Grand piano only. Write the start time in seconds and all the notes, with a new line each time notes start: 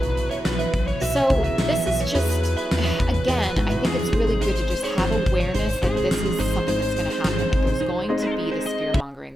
Already playing: F#3 B3 E4 B4
1.29 F#3 B3 E4 G#4
2.14 F#3 B3 E4 G#4
3.56 F#3 B3 E4 F#4
4.13 G#3 C4 D#4 C5
5.83 G#3 C4 D#4 C5
6.67 G#3 C4 D#4 C5
8.09 G#3 C4 D#4 D#5
8.94 G#3 C#4 E4 B4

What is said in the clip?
So, this is just, again, I think it's really good to just have awareness that this is something that's going to happen, that there's going to be this fear mongering.